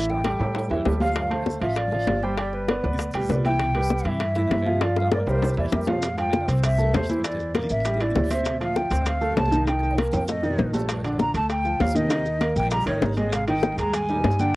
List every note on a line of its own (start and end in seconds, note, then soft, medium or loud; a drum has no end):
0.00 0.34 A1 medium
0.00 0.19 E3 medium
0.00 0.19 E4 medium
0.00 0.12 E5 medium
0.00 0.20 E5 medium
0.09 0.71 G5 medium
0.09 high bongo soft
0.09 high conga soft
0.24 0.37 G3 medium
0.24 0.37 G4 medium
0.24 0.37 A4 medium
0.24 high bongo medium
0.24 high conga medium
0.24 high timbale medium
0.24 low timbale medium
0.39 0.68 A2 medium
0.39 0.64 G3 medium
0.39 0.65 G4 medium
0.39 0.65 A4 medium
0.39 high bongo soft
0.39 high conga soft
0.39 high timbale medium
0.55 high bongo medium
0.55 high conga soft
0.55 high timbale medium
0.70 0.84 E2 medium
0.70 0.83 E3 medium
0.70 0.83 E4 medium
0.70 0.83 E5 medium
0.70 high bongo soft
0.70 high conga soft
0.70 low timbale medium
0.85 1.56 D2 medium
0.85 0.98 G3 medium
0.85 0.98 G4 medium
0.85 0.98 A4 medium
0.85 high bongo soft
0.85 low bongo medium
0.85 high conga medium
0.85 low timbale medium
1.00 1.25 F3 medium
1.00 1.26 F4 medium
1.00 1.26 F5 medium
1.00 1.44 F5 medium
1.00 high conga medium
1.00 low timbale medium
1.16 high bongo medium
1.16 high conga soft
1.16 high timbale medium
1.31 1.56 A3 medium
1.31 1.56 A4 medium
1.31 1.56 C5 medium
1.31 high bongo soft
1.31 high conga soft
1.31 high timbale medium
1.46 high bongo medium
1.46 high conga medium
1.46 low timbale medium
1.61 2.04 A1 medium
1.61 1.87 F3 medium
1.61 1.87 F4 medium
1.61 1.79 E5 medium
1.61 1.87 F5 medium
1.61 high bongo soft
1.61 high conga soft
1.61 high timbale medium
1.77 2.26 D5 medium
1.77 high bongo medium
1.77 high conga soft
1.77 high timbale medium
1.92 2.17 F3 medium
1.92 2.18 F4 medium
1.92 2.18 F5 medium
1.92 high bongo soft
1.92 high conga soft
2.07 2.78 G1 medium
2.07 high bongo soft
2.07 low bongo medium
2.07 high conga medium
2.07 high timbale medium
2.07 low timbale medium
2.23 2.35 G3 medium
2.23 2.35 G4 medium
2.23 2.38 C5 medium
2.23 2.36 G5 medium
2.23 high conga medium
2.38 2.63 G3 medium
2.38 2.63 G4 medium
2.38 2.56 D5 medium
2.38 2.64 G5 medium
2.38 high bongo medium
2.38 high conga soft
2.38 high timbale medium
2.53 3.14 B4 medium
2.53 high bongo soft
2.53 high conga soft
2.68 2.81 B3 medium
2.68 2.81 B4 medium
2.68 2.81 D5 medium
2.68 high bongo medium
2.68 high conga medium
2.68 high timbale medium
2.68 low timbale medium
2.83 3.12 D2 loud
2.83 3.08 B3 medium
2.83 3.09 B4 medium
2.83 3.09 D5 medium
2.83 high bongo soft
2.83 high conga soft
2.99 high bongo medium
2.99 high conga soft
2.99 high timbale medium
3.14 3.28 D2 medium
3.14 3.27 G3 medium
3.14 3.27 G4 medium
3.14 3.27 G5 medium
3.14 high bongo soft
3.14 high conga soft
3.14 high timbale medium
3.29 4.00 C2 medium
3.29 3.42 B3 medium
3.29 3.42 B4 medium
3.29 3.42 D5 medium
3.29 high bongo soft
3.29 low bongo medium
3.29 high conga medium
3.29 low timbale medium
3.45 3.70 E3 medium
3.45 3.70 E4 medium
3.45 3.70 E5 medium
3.45 4.08 G5 loud
3.45 high conga medium
3.45 high timbale medium
3.59 high bongo medium
3.59 high timbale medium
3.75 4.00 G3 medium
3.75 4.00 G4 medium
3.75 4.00 B4 medium
3.75 high bongo soft
3.75 high conga soft
3.75 high timbale medium
3.90 high bongo medium
3.90 high conga loud
3.90 low timbale medium
4.05 4.47 G2 loud
4.05 4.30 E3 medium
4.05 4.31 E4 medium
4.05 4.31 E5 medium
4.05 4.84 E5 medium
4.05 high bongo soft
4.05 high conga soft
4.05 high timbale medium
4.20 high bongo medium
4.20 high conga soft
4.20 high timbale medium
4.36 4.61 E3 medium
4.36 4.61 E4 medium
4.36 4.61 E5 medium
4.36 high bongo soft
4.36 high conga soft
4.50 5.21 G2 medium
4.50 high bongo soft
4.50 low bongo medium
4.50 high conga medium
4.50 high timbale medium
4.50 low timbale medium
4.66 4.78 F3 medium
4.66 4.78 F4 medium
4.66 4.79 F5 medium
4.66 high conga medium
4.81 5.06 F3 medium
4.81 5.06 F4 medium
4.81 4.99 D5 medium
4.81 5.06 F5 medium
4.81 high bongo loud
4.81 high conga soft
4.81 high timbale medium
4.96 5.12 F5 medium
4.96 high bongo medium
4.96 high conga soft
5.11 5.24 A#3 medium
5.11 5.24 A#4 medium
5.11 5.25 D5 medium
5.11 5.19 D5 medium
5.11 high bongo loud
5.11 high conga medium
5.11 high timbale medium
5.26 5.55 C2 medium
5.26 5.52 G3 medium
5.26 5.52 G4 medium
5.26 5.52 A#4 medium
5.26 5.56 C5 medium
5.26 high conga soft
5.26 high timbale medium
5.42 low bongo medium
5.42 high conga soft
5.42 high timbale medium
5.57 5.71 E2 medium
5.57 5.70 E3 medium
5.57 5.70 E4 medium
5.57 5.65 D5 medium
5.57 5.70 E5 medium
5.57 high conga soft
5.57 low timbale medium
5.72 6.43 F2 medium
5.72 5.85 G3 medium
5.72 5.85 G4 medium
5.72 5.85 A#4 medium
5.72 5.80 E5 medium
5.72 low bongo medium
5.72 high conga medium
5.87 6.00 F3 medium
5.87 6.00 F4 medium
5.87 6.00 F5 medium
5.87 6.16 F5 medium
5.87 low bongo medium
5.87 high conga medium
5.87 low timbale medium
6.02 high bongo medium
6.02 high conga soft
6.02 high timbale medium
6.02 maracas medium
6.18 6.43 F3 medium
6.18 6.43 F4 medium
6.18 6.47 G5 medium
6.18 high bongo soft
6.18 high conga soft
6.18 high timbale medium
6.18 maracas soft
6.33 high bongo medium
6.33 high conga medium
6.33 low timbale medium
6.33 maracas soft
6.48 6.91 C2 loud
6.48 6.73 C4 medium
6.48 6.73 C5 medium
6.48 high bongo soft
6.48 high conga soft
6.48 high timbale medium
6.48 maracas medium
6.63 6.96 E5 loud
6.63 high bongo medium
6.63 high conga soft
6.63 high timbale medium
6.63 maracas loud
6.78 7.03 A3 medium
6.78 7.04 A4 medium
6.78 high bongo soft
6.78 high conga soft
6.78 maracas soft
6.93 7.64 E2 medium
6.93 7.25 C5 medium
6.93 high bongo soft
6.93 low bongo medium
6.93 high conga medium
6.93 high timbale medium
6.93 low timbale medium
6.93 maracas soft
7.09 7.22 E3 medium
7.09 7.22 E4 medium
7.09 high conga medium
7.09 maracas medium
7.24 7.49 E3 medium
7.24 7.50 E4 medium
7.24 7.53 D5 medium
7.24 high bongo medium
7.24 high conga soft
7.24 high timbale medium
7.24 maracas medium
7.39 high bongo soft
7.39 high conga soft
7.39 maracas soft
7.54 7.80 A#3 medium
7.54 7.80 A#4 medium
7.54 high bongo medium
7.54 high conga medium
7.54 high timbale medium
7.54 low timbale medium
7.54 maracas soft
7.69 8.12 A1 medium
7.69 8.03 E5 medium
7.69 high bongo soft
7.69 high conga soft
7.69 maracas medium
7.85 7.98 G3 medium
7.85 7.98 G4 medium
7.85 high bongo medium
7.85 high conga soft
7.85 high timbale medium
7.85 maracas medium
8.00 8.26 E3 medium
8.00 8.26 E4 medium
8.00 8.33 D5 medium
8.00 high bongo soft
8.00 high conga soft
8.00 high timbale medium
8.00 maracas soft
8.15 8.86 D2 medium
8.15 high bongo soft
8.15 low bongo medium
8.15 high conga medium
8.15 low timbale medium
8.15 maracas soft
8.30 8.56 C4 medium
8.30 8.56 C5 medium
8.30 8.61 E5 loud
8.30 high conga medium
8.30 high timbale medium
8.30 maracas medium
8.45 high bongo medium
8.45 high conga soft
8.45 high timbale medium
8.45 maracas medium
8.61 8.86 F3 medium
8.61 8.86 F4 medium
8.61 8.78 F5 medium
8.61 high bongo soft
8.61 high conga soft
8.61 high timbale medium
8.61 maracas soft
8.76 9.08 G5 medium
8.76 high bongo medium
8.76 high conga medium
8.76 low timbale medium
8.76 maracas soft
8.91 9.34 D2 loud
8.91 9.16 C4 medium
8.91 9.17 C5 medium
8.91 high bongo soft
8.91 high conga soft
8.91 high timbale medium
8.91 maracas medium
9.06 9.37 F5 medium
9.06 high bongo medium
9.06 high conga soft
9.06 high timbale medium
9.06 maracas medium
9.21 9.47 A3 medium
9.21 9.47 A4 medium
9.21 high bongo soft
9.21 high conga soft
9.21 maracas soft
9.37 10.08 C2 medium
9.37 9.66 A5 loud
9.37 high bongo soft
9.37 low bongo medium
9.37 high conga medium
9.37 high timbale medium
9.37 low timbale medium
9.37 maracas soft
9.52 9.64 D#3 medium
9.52 9.65 D#4 medium
9.52 high conga medium
9.52 maracas medium
9.67 9.92 D#3 medium
9.67 9.93 D#4 medium
9.67 9.96 G5 medium
9.67 high bongo medium
9.67 high timbale medium
9.67 maracas medium
9.83 high bongo soft
9.83 high conga soft
9.83 maracas soft
9.97 10.23 A#3 medium
9.97 10.23 A#4 medium
9.97 high bongo medium
9.97 high conga loud
9.97 high timbale medium
9.97 low timbale medium
9.97 maracas soft
10.13 10.55 F2 loud
10.13 10.27 G5 medium
10.13 high bongo soft
10.13 high conga soft
10.13 high timbale medium
10.13 maracas medium
10.28 10.41 A3 medium
10.28 10.41 A4 medium
10.28 10.71 D#5 medium
10.28 high bongo medium
10.28 high conga soft
10.28 maracas medium
10.43 10.68 D#3 medium
10.43 10.68 D#4 medium
10.43 high bongo soft
10.43 high conga soft
10.43 maracas soft
10.58 11.29 A#1 medium
10.58 high bongo soft
10.58 low bongo medium
10.58 high conga medium
10.58 maracas soft
10.73 10.99 A3 medium
10.73 10.99 A4 medium
10.73 high conga medium
10.73 low timbale medium
10.73 maracas medium
10.89 high bongo medium
10.89 high conga soft
10.89 high timbale medium
10.89 maracas medium
11.04 11.29 D3 medium
11.04 11.29 D4 medium
11.04 high bongo soft
11.04 high conga soft
11.04 high timbale medium
11.04 maracas soft
11.19 11.34 A#5 loud
11.19 high bongo medium
11.19 high conga loud
11.19 low timbale medium
11.19 maracas soft
11.34 11.77 D2 medium
11.34 11.59 A3 medium
11.34 11.59 A4 medium
11.34 11.49 A5 loud
11.34 high bongo soft
11.34 high conga soft
11.34 high timbale medium
11.34 maracas medium
11.49 11.82 G5 loud
11.49 high bongo medium
11.49 high conga soft
11.49 high timbale medium
11.49 maracas medium
11.65 11.90 F3 medium
11.65 11.90 F4 medium
11.65 high bongo soft
11.65 high conga soft
11.65 maracas soft
11.80 12.51 D#2 medium
11.80 11.97 F5 medium
11.80 high bongo soft
11.80 low bongo medium
11.80 high conga medium
11.80 high timbale medium
11.80 low timbale medium
11.80 maracas soft
11.95 12.08 D#3 medium
11.95 12.08 D#4 medium
11.95 12.56 D#5 medium
11.95 high conga medium
11.95 maracas medium
12.10 12.35 D#3 medium
12.10 12.35 D#4 medium
12.10 high bongo medium
12.10 high conga soft
12.10 high timbale medium
12.10 maracas medium
12.25 high bongo soft
12.25 high conga soft
12.25 maracas soft
12.41 12.66 A#3 medium
12.41 12.66 A#4 medium
12.41 high bongo medium
12.41 high conga medium
12.41 high timbale medium
12.41 low timbale medium
12.41 maracas soft
12.56 12.84 A#1 loud
12.56 12.71 G5 medium
12.56 high bongo soft
12.56 high conga soft
12.56 maracas medium
12.71 12.84 G3 medium
12.71 12.84 G4 medium
12.71 12.86 A#5 loud
12.71 high bongo medium
12.71 high conga soft
12.71 high timbale medium
12.71 maracas medium
12.86 13.01 A1 medium
12.86 13.11 D#3 medium
12.86 13.12 D#4 medium
12.86 13.15 C#5 medium
12.86 high bongo soft
12.86 high conga soft
12.86 high timbale medium
12.86 maracas soft
13.01 13.72 G#1 medium
13.01 high bongo soft
13.01 low bongo medium
13.01 high conga medium
13.01 low timbale medium
13.01 maracas soft
13.17 13.42 G#3 medium
13.17 13.42 G#4 medium
13.17 13.31 D#5 medium
13.17 high conga medium
13.17 high timbale medium
13.17 maracas medium
13.32 13.47 F5 medium
13.32 high bongo medium
13.32 high conga soft
13.32 high timbale medium
13.32 maracas medium
13.48 13.73 D#3 medium
13.48 13.73 D#4 medium
13.48 13.76 G5 medium
13.48 high bongo soft
13.48 high conga soft
13.48 high timbale medium
13.48 maracas soft
13.63 high bongo medium
13.63 high conga loud
13.63 low timbale medium
13.63 maracas soft
13.78 14.20 D#2 medium
13.78 14.04 G#3 medium
13.78 14.04 G#4 medium
13.78 13.96 A#5 medium
13.78 high bongo soft
13.78 high conga soft
13.78 high timbale medium
13.78 maracas medium
13.93 14.42 G#5 loud
13.93 high bongo medium
13.93 high conga soft
13.93 high timbale medium
13.93 maracas medium
14.09 14.34 G3 medium
14.09 14.34 D#4 medium
14.09 high bongo soft
14.09 high conga soft
14.09 maracas soft
14.24 14.55 G2 medium
14.24 high bongo soft
14.24 low bongo medium
14.24 high conga medium
14.24 high timbale medium
14.24 low timbale medium
14.24 maracas soft
14.39 14.52 D3 medium
14.39 14.52 D4 medium
14.39 14.55 G5 loud
14.39 high conga medium
14.39 maracas medium